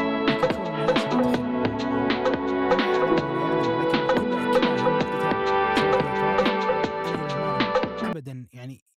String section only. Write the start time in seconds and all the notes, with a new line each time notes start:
Already playing: A2 A3 E4 C#5 E5
0.50 C#4
0.96 B4
1.09 F#4
4.17 G3
4.36 A4
4.55 G4
5.54 D5
7.83 B2
8.06 B3